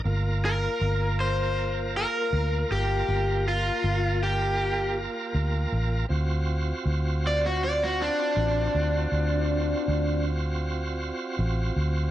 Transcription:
<<
  \new Staff \with { instrumentName = "Overdriven electric guitar" } { \time 4/4 \key d \minor \tempo 4 = 79 r8 bes'4 c''4 bes'4 g'8~ | g'8 f'4 g'4 r4. | r4. d''16 fis'16 d''16 fis'16 d'4.~ | d'4. r2 r8 | }
  \new Staff \with { instrumentName = "Tonewheel organ" } { \time 4/4 \key d \minor <bes f' bes'>1~ | <bes f' bes'>1 | <c' eis' fis'>1~ | <c' eis' fis'>1 | }
  \new Staff \with { instrumentName = "Fingered electric bass" } { \clef bass \time 4/4 \key d \minor g,,4 g,,2 d,8 g,,8 | g,,4 g,,2 d,8 a,,8 | d,4 d,2 a,,8 d,8 | d,4 d,2 a,,8 d,8 | }
>>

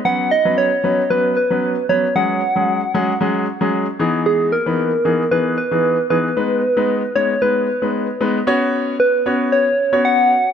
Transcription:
<<
  \new Staff \with { instrumentName = "Soft synth lead" } { \time 4/4 \key b \major \tempo 4 = 114 fis''8 dis''8 cis''4 b'8 b'4 cis''8 | fis''2. r4 | gis'8 ais'4. b'8 b'4 b'8~ | b'4. cis''8 b'4. r8 |
r4 b'4 cis''4 fis''4 | }
  \new Staff \with { instrumentName = "Grand piano" } { \time 4/4 \key b \major <fis b cis' b'>8 r16 <fis b cis' b'>8 r16 <fis b cis' b'>16 r16 <fis b cis' b'>8 r16 <fis b cis' b'>8 r16 <fis b cis' b'>16 r16 | <fis gis cis' gis'>8 r16 <fis gis cis' gis'>8 r16 <fis gis cis' gis'>16 r16 <fis gis cis' gis'>8 r16 <fis gis cis' gis'>8 r16 <e b dis' gis'>8~ | <e b dis' gis'>8 r16 <e b dis' b'>8 r16 <e b dis' gis'>16 r16 <e b dis' gis'>8 r16 <e b dis' gis'>8 r16 <e b dis' gis'>16 r16 | <gis b dis' b'>8 r16 <gis b dis' b'>8 r16 <gis b dis' cis''>16 r16 <gis b dis' b'>8 r16 <gis b dis' b'>8 r16 <gis b dis' b'>16 r16 |
<b cis' fis' cis''>4 r8 <b cis' fis' cis''>8. r8 <b cis' fis' cis''>8. r8 | }
>>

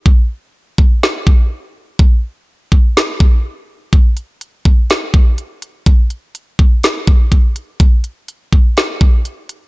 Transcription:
\new DrumStaff \with { instrumentName = "Drums" } \drummode { \time 4/4 \tempo 4 = 124 bd4 r8 bd8 sn8 bd8 r4 | bd4 r8 bd8 sn8 bd8 r4 | <hh bd>8 hh8 hh8 bd8 <hh sn>8 bd8 hh8 hh8 | <hh bd>8 hh8 hh8 bd8 <hh sn>8 bd8 <hh bd>8 hh8 |
<hh bd>8 hh8 hh8 bd8 <hh sn>8 bd8 hh8 hh8 | }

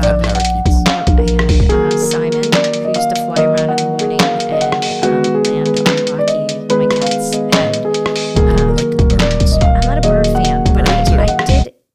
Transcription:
<<
  \new Staff \with { instrumentName = "Grand piano" } { \time 4/4 \key ees \minor \tempo 4 = 144 d''8. ges''4~ ges''16 f''8. bes'4~ bes'16 | aes'8. bes'4~ bes'16 d''8. ees''16 f''4 | ees''8. ges''4~ ges''16 f''8. ees''16 ges''4 | ges'8. aes'4~ aes'16 ces''8. d''16 ees''4 |
ces''8. f''4~ f''16 ees''8. aes'4~ aes'16 | aes'8. bes'4~ bes'16 d''8. ees''16 f''4 | ees''8. ges''4~ ges''16 f''8. ees''16 ges''4 | }
  \new Staff \with { instrumentName = "Synth keys" } { \time 4/4 \key ees \minor r1 | <ees ges bes ges' bes'>4 r8 <ees ges bes ges' bes'>4. r4 | <ees ges bes ges' bes'>4 r8 <ees ges bes ges' aes'>4. r4 | <ees aes ces' aes' ces''>4 r8 <ees aes ces' aes' ces''>4. r4 |
<ees aes ces' aes' ces''>4 r8 <ees aes ces' aes' ees''>4. r4 | <ees ges bes ges' bes'>4 r8 <ees ges bes ges' bes'>4. r4 | <ees ges bes ges' aes'>4 r8 <ees ges bes ges' aes'>4. r4 | }
  \new Staff \with { instrumentName = "808-style bass" } { \clef bass \time 4/4 \key ees \minor bes,,4. bes,,8 r8 bes,,4 bes,,16 ees,,16 | r1 | r1 | r1 |
r1 | ees,,4 r8 ees,,4 ees,,8 ees,,4~ | ees,,4. ees,,4 ees,,8 r8 ees,,8 | }
  \new DrumStaff \with { instrumentName = "Drums" } \drummode { \time 4/4 hh8 <hh ss>32 hh32 hh32 hh32 hh8 <hh bd>8 <hc hh sn>8 <hh bd>8 hh16 ss16 <hho bd>16 bd16 | hh8 hh8 hh8 hh16 hh16 <hc hh sn>16 hh16 hh8 hh8 hh8 | hh8 hh8 hh8 hh8 <hc hh sn>8 hh8 hh16 ss16 hho8 | hh8 hh8 hh8 hh16 hh16 <hc hh sn>16 hh16 hh8 hh8 hh8 |
hh8 <hh ss>32 hh32 hh32 hh32 hh8 hh8 <hc hh sn>8 hh8 hh16 ss16 hho8 | <hh bd>8 hh8 hh8 <hh bd>16 hh16 <hc hh sn>16 hh16 <hh bd>8 <hh bd>8 hh8 | hh8 hh8 hh8 <hh bd>8 <hc hh sn>8 <hh bd>8 hh16 ss16 <hho bd>8 | }
>>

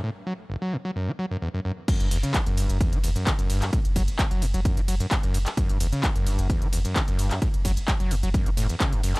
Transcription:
<<
  \new Staff \with { instrumentName = "Acid bass" } { \clef bass \time 4/4 \key fis \phrygian \tempo 4 = 130 a,16 r16 fis16 r16 fis,,16 fis16 g,16 fis16 fis,16 a16 fis16 fis,16 e,16 fis,16 fis,16 r16 | fis,16 g,16 e,16 cis16 e16 fis,16 g,16 fis,16 r16 fis16 e,16 fis,16 e16 fis,16 g,16 fis,16 | a,16 r16 fis16 r16 fis,,16 fis16 g,16 fis16 fis,16 a16 fis16 fis,16 fis,,16 fis,16 g,16 r16 | fis,16 g,16 e,16 cis16 e16 fis,16 g,16 fis,16 e,16 fis16 e,16 fis,16 e16 fis,16 g,16 fis,16 |
a,16 r16 fis16 r16 fis,,16 fis16 g,16 fis16 fis,16 a16 a,16 e,16 cis16 fis,16 fis,16 r16 | }
  \new Staff \with { instrumentName = "Sub bass" } { \clef bass \time 4/4 \key fis \phrygian r1 | r16 fis,,16 fis,,16 r8 fis,,16 fis,,16 fis,,16 r16 fis,,16 fis,,16 r8 fis,,16 fis,,16 r16 | r16 fis,,16 fis,,16 r8 fis,,16 fis,,16 fis,,16 r16 fis,,16 fis,,16 r8 fis,,16 fis,,16 r16 | r16 fis,,16 fis,,16 r8 fis,,16 fis,,16 fis,,16 r16 fis,,16 fis,,16 r8 fis,,16 fis,,16 r16 |
r16 fis,,16 fis,,16 r8 fis,,16 fis,,16 fis,,16 r16 fis,,16 fis,,16 r8 fis,,16 fis,,16 r16 | }
  \new DrumStaff \with { instrumentName = "Drums" } \drummode { \time 4/4 r4 r4 r4 r4 | <cymc hh bd cymr>16 hh16 <hho cymr>16 hh16 <hc hh bd cymr>16 hh16 <hho cymr>16 hh16 <hh bd cymr>16 hh16 <hho cymr>16 hh16 <hc hh bd cymr>16 hh16 <hho cymr>16 <hc hh>16 | <hh bd cymr>16 hh16 <hho bd cymr>16 hh16 <hc hh bd cymr>16 hh16 <hho cymr>16 hh16 <hh bd cymr>16 hh16 <hho cymr>16 hh16 <hc hh bd cymr>16 hh16 <hho cymr>16 <hc hh>16 | <hh bd cymr>16 hh16 <hho cymr>16 hh16 <hc hh bd cymr>16 hh16 <hho cymr>16 hh16 <hh bd cymr>16 hh16 <hho cymr>16 hh16 <hc hh bd cymr>16 hh16 <hho cymr>16 <hc hh>16 |
<hh bd cymr>16 hh16 <hho bd cymr>16 hh16 <hc hh bd cymr>16 hh16 <hho cymr>16 hh16 <hh bd cymr>16 hh16 <hho cymr>16 hh16 <hc hh bd cymr>16 hh16 <hho cymr>16 <hc hh>16 | }
>>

